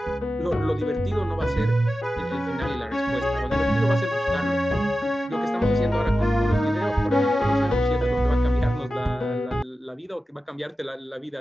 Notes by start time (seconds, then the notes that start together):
Already playing: G#4 B4
0.06 C#2
0.21 B3
0.51 G#1 F#4, frame drum
0.81 B3
0.96 F#1
1.11 G#4
1.41 C#2 B4, frame drum
1.57 A#2
1.72 frame drum
1.87 C#5
2.02 G#4 B4
2.16 F2
2.32 C#4
2.47 A#4
2.61 C#2 G#4 B4, frame drum
2.91 C#4 C#5
3.07 B1
3.22 G#4
3.36 D#5
3.51 C#2 C#4 C#5, frame drum
3.67 A#2
4.11 G#4, frame drum
4.27 F2
4.42 C#4
4.71 C#2 G#4, frame drum
5.02 C#4
5.31 A#3 G#4
5.60 G#1 G#3 B3
5.92 A#4
6.07 G#1
6.20 A#3 F4
6.50 G#2 D#4
6.81 G#4
6.97 G#2
7.10 B3 C#4
7.41 G#1 G#4
7.69 B1 B3
8.01 B4
8.17 B1
8.31 B3
8.61 B2
8.91 G#4
9.05 B2
9.20 B3
9.51 B1 G#4